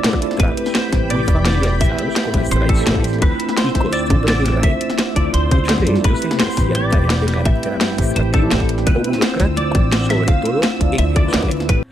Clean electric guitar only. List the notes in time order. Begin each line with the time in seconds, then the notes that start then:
Already playing: D5
0.40 B4
0.75 C5
1.10 D5
1.45 D5
1.81 E5
2.52 C5
2.69 A4
3.22 B4
3.57 C5
3.93 D5
4.28 D5
4.63 E5
5.16 D5
5.33 C5
5.51 C5
6.04 B4
6.39 C5
6.75 D5
7.46 E5
8.16 C5
8.34 A4
8.87 B4
9.22 C5
9.57 D5
10.10 E5
10.28 F5
10.98 E5
11.16 D5
11.69 B4